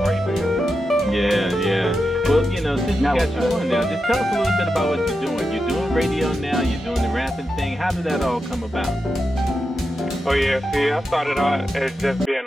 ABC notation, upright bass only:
X:1
M:3/4
L:1/8
Q:"Swing" 1/4=191
K:Cmix
V:1 name="Upright bass" clef=bass
G,,2 F,, z D,,2 | C,,2 B,,,2 A,,,2 | F,,,2 G,,,2 A,,,2 | C,,2 D,,2 F,,2 |
G,, z A,, z G,,2 | F,,2 E,,2 D,,2 | C,,2 B,,,2 F,,,2 | [K:Gmix] (3C,, G,,, F,,, D,,2 E,,2 |
G,,2 F,,2 E,,2 | D,,2 A,,,2 C,,2 | D,,2 E,,2 F,,2 | G,,2 A,,2 C,2 |
G,,2 E,,2 B,,,2 |]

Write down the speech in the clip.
right now. Yeah, yeah. Well, you know, since we Now got you on now, just tell us a little bit about what you're doing. You're doing radio now. You're doing the rapping thing. How did that all come about? Oh yeah, see, I started out as just being